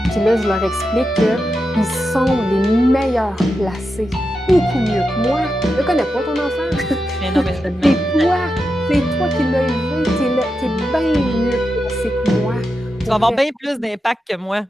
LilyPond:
<<
  \new Staff \with { instrumentName = "Overdriven electric guitar" } { \time 12/8 \key b \phrygian \tempo 4. = 54 e''16 fis''16 e''16 d''16 e''16 d''16 b'16 d''16 b'16 a'16 b'8 a'4 r4. a''16 fis''16 | f''16 fis''16 f''16 d''16 f''16 d''16 b'16 d''16 b'16 a'16 b'8 g'4 r8 d''8 a'8 b'8 | d''8 a'8 b'8 d''8 a'8 b'8 b'2 r4 | }
  \new Staff \with { instrumentName = "Upright bass" } { \clef bass \time 12/8 \key b \phrygian d,4. e,4. d,4. c,4. | b,,4. d,4. dis,4. f,4. | e,4. d,4. c,4. b,,4. | }
  \new DrumStaff \with { instrumentName = "Drums" } \drummode { \time 12/8 <bd cymr>8 cymr8 cymr8 <cymr sn>8 cymr8 cymr8 <bd cymr>8 cymr8 cymr8 <cymr sn>8 cymr8 <bd cymr>8 | <bd cymr>8 cymr8 cymr8 <cymr sn>8 cymr8 cymr8 <bd cymr>8 cymr8 <bd cymr>8 <cymr sn>8 cymr8 <bd cymr sn>8 | <bd cymr>8 cymr8 cymr8 <cymr sn>8 cymr8 cymr8 <bd cymr>8 cymr8 cymr8 <cymr sn>8 cymr8 <bd cymr>8 | }
>>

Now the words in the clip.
Puis là, je leur explique qu'ils sont les meilleurs placés, beaucoup mieux que moi. Ne connais pas ton enfant. Mais non, mais c'est toi c'est toi qui l'as élevé, tu es, mmh bien mmh mieux placé que moi. Tu vas avoir bien plus d'impact que moi.